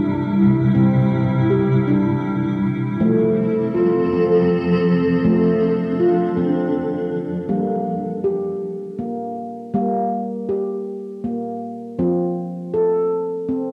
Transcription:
Already playing: C3 G3 D4 E4
0.75 C3 C4
1.50 G4
1.88 D4
2.99 F3 A3 C4 A4
3.75 F4
4.13 C4
5.24 F3 A3 D4
6.00 F4
6.37 C4
7.49 G3 A#3
8.24 G4
8.99 A#3
9.74 G3 A#3
10.49 G4
11.24 A#3
11.99 F3 C4
12.74 A4
13.49 C4

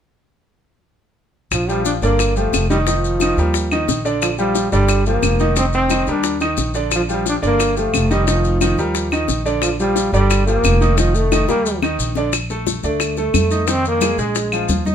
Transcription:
1.51 A#1 F3, high bongo, claves, maracas
1.69 F3 G3 F4 G4, maracas
1.85 D4, high bongo, maracas
2.02 G1 D3 A#3 D4 D5, high bongo, maracas
2.19 high bongo, claves, maracas
2.36 F3 A3 F4 G4, high bongo, maracas
2.52 F1, high bongo, low bongo, claves, maracas
2.70 D#3 G3 D#4 D#5, high bongo, maracas
2.87 D#3 F3 D#4 D#5, high bongo, maracas
3.04 maracas
3.20 D#3 D#4 D#5, high bongo, claves, maracas
3.37 D#2 G3 G4 A#4, high bongo, maracas
3.54 high bongo, maracas
3.71 D#3 D#4 D#5, high bongo, claves, maracas
3.88 A#1, high bongo, low bongo, maracas
4.05 D3 D4 D5, high bongo, maracas
4.22 F3, high bongo, claves, maracas
4.38 F3 G3 F4 G4, maracas
4.55 high bongo, maracas
4.72 G1 D3 G3 D4 D5, high bongo, maracas
4.89 high bongo, claves, maracas
5.06 F3 A#3 F4 G4, high bongo, maracas
5.23 F1, high bongo, low bongo, claves, maracas
5.39 D#3 D#4 D#5, high bongo, maracas
5.56 D#3 C4 D#4 D#5, high bongo, maracas
5.73 C4, maracas
5.90 D#3 D#4 D#5, high bongo, claves, maracas
6.07 D#2 G3 D4 G4 A#4, high bongo, maracas
6.24 high bongo, maracas
6.40 D#3 D#4 D#5, high bongo, claves, maracas
6.57 A#1, high bongo, low bongo, maracas
6.74 D3 D4 D5, high bongo, maracas
6.91 high bongo, claves, maracas
6.95 F3
7.09 F3 G3 F4 G4, maracas
7.26 D4, high bongo, maracas
7.42 G1 D3 A#3 D4 D5, high bongo, maracas
7.60 high bongo, claves, maracas
7.77 F3 A3 F4 G4, high bongo, maracas
7.93 F1, high bongo, low bongo, claves, maracas
8.11 D#3 G3 D#4 D#5, high bongo, maracas
8.27 D#3 F3 D#4 D#5, high bongo, maracas
8.44 maracas
8.61 D#3 D#4 D#5, high bongo, claves, maracas
8.78 D#2 G3 G4 A#4, high bongo, maracas
8.95 high bongo, maracas
9.11 D#3 D#4 D#5, high bongo, claves, maracas
9.28 A#1, high bongo, low bongo, maracas
9.46 D3 D4 D5, high bongo, maracas
9.62 F3, high bongo, claves, maracas
9.80 F3 G3 F4 G4, maracas
9.96 high bongo, maracas
10.12 G1 D3 G3 D4 D5, high bongo, maracas
10.30 high bongo, claves, maracas
10.46 F3 A#3 F4 G4, high bongo, maracas
10.63 F1, high bongo, low bongo, claves, maracas
10.81 D#3 D#4 D#5, high bongo, maracas
10.97 D#3 F3 D#4 D#5, high bongo, maracas
11.15 A3, maracas
11.32 D#3 D#4 D#5, high bongo, claves, maracas
11.48 D#2 G3 A#3 G4 A#4, high bongo, maracas
11.66 maracas
11.82 D#3 D#4 D#5, low bongo, claves, maracas
11.99 A#1, maracas
12.15 D3 D4 D5, low bongo, maracas
12.33 high bongo, high conga, claves, maracas
12.50 A3 A4, high conga, maracas
12.67 high bongo, high conga, maracas
12.83 D2 A3 D4 D5, high bongo, high conga, maracas
13.00 high bongo, high conga, claves, maracas
13.17 A3 A4, high bongo, high conga, maracas
13.34 F2, high bongo, low bongo, high conga, claves, maracas
13.51 D#4 D#5, high bongo, maracas
13.67 D#3 C4 D#4, high bongo, high conga, maracas
13.85 A#3, high conga, maracas
14.01 G#3 G#4, high bongo, high conga, claves, maracas
14.18 A#1 G#3 G#4, high bongo, high conga, maracas
14.35 high bongo, high conga, maracas
14.52 F3 F4, high bongo, high conga, claves, maracas
14.69 D#2, high bongo, low bongo, high conga, maracas
14.85 D#4 D#5, high bongo, high conga, maracas

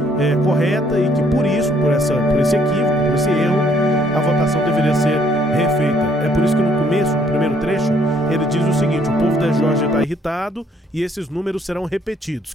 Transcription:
Already playing: D3 A3 B3 F#4 D5 E5
1.31 G#4
1.94 F#5
2.86 B3 F#4
3.37 F#3
8.21 E5
8.43 E4
9.58 D4
9.69 B4

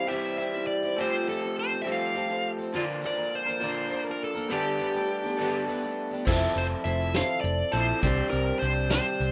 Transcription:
Already playing: C4
0.07 C3 E3 G3 G4 E5
0.12 C4 E4 G4
0.38 G3 C4 E4 G4 E5
0.54 C4 E4 G4
0.67 D5
0.83 C4 E4 G4
0.97 F3 G3 A3 C4 F4 G4
1.01 A4 C5
1.27 G3 C4 F4 A4
1.41 C4 F4 A4
1.59 C5
1.71 C4 F4 A4
1.82 F3 G4 E5
1.86 G3 A3 C4 F4 A4
1.92 F5
2.14 G3 C4 F4 A4
2.28 C4 F4 A4
2.58 C4 F4 A4
2.73 A#2 D3 F3 A#3 D4 F4 A#4
3.02 F3 A#3 D4 A#4
3.06 D5
3.17 F3 A#3 D4 A#4
3.35 C5
3.45 F3 A#3 D4 A#4
3.60 A#2 D3 F3 A#3 D4 F4 A#4
3.90 F3 A#3 D4 A#4
4.04 A#3 D4 A#4
4.08 F3 A#4
4.24 A4
4.35 F3 A#3 D4 A#4
4.49 G2 D3 G3 A3 B3 D4 G4 A4
4.79 A3 B3 D4 G4
4.94 A3 B3 D4 G4
5.23 A3 B3 D4 G4
5.37 G2 D3 G3 A3 B3 A4
5.41 D4 G4
5.68 A3 B3 D4 G4
5.83 A3 B3 D4 G4
6.11 A3 B3 D4 G4
6.25 F1 F3 C4 E4 A4, kick, crash
6.56 F1 C5, closed hi-hat
6.84 F1 F3 C4 E4 A4 E5, closed hi-hat
7.14 F3 C4 E4 A4 F5, snare, closed hi-hat
7.41 F1 D5, closed hi-hat
7.72 A#1 F3 C4 E4 A4 C5, closed hi-hat
8.01 C2 C3 G3 C4 D4 G4, kick, closed hi-hat
8.30 C2 A#4, closed hi-hat
8.59 C2 G3 C4 D4 C5, closed hi-hat
8.64 G4
8.90 C3 G3 C4 D4 G4 C5, snare, closed hi-hat
9.20 C2, closed hi-hat

